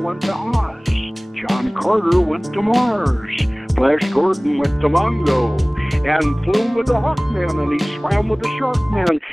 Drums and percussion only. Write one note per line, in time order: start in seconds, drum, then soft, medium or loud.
0.21 snare loud
0.21 closed hi-hat medium
0.54 kick loud
0.54 closed hi-hat soft
0.54 shaker soft
0.86 kick loud
0.86 closed hi-hat loud
1.16 closed hi-hat medium
1.16 shaker medium
1.49 snare loud
1.49 closed hi-hat medium
1.81 shaker medium
2.12 kick loud
2.12 closed hi-hat medium
2.44 shaker medium
2.74 snare loud
2.74 closed hi-hat medium
3.06 kick loud
3.06 shaker soft
3.38 kick medium
3.38 closed hi-hat loud
3.69 kick loud
3.69 shaker medium
4.01 snare loud
4.01 closed hi-hat medium
4.34 shaker medium
4.65 kick loud
4.65 closed hi-hat medium
4.96 shaker medium
5.26 snare loud
5.26 closed hi-hat medium
5.59 kick loud
5.59 closed hi-hat soft
5.59 shaker soft
5.91 kick loud
5.91 closed hi-hat loud
6.21 closed hi-hat medium
6.21 shaker medium
6.54 snare loud
6.54 closed hi-hat medium
6.86 shaker medium
7.17 kick loud
7.17 closed hi-hat medium
7.49 shaker medium
7.79 snare loud
7.79 closed hi-hat medium
8.11 kick loud
8.11 closed hi-hat soft
8.11 shaker soft
8.44 closed hi-hat loud
8.74 kick loud
8.74 closed hi-hat medium
8.74 shaker medium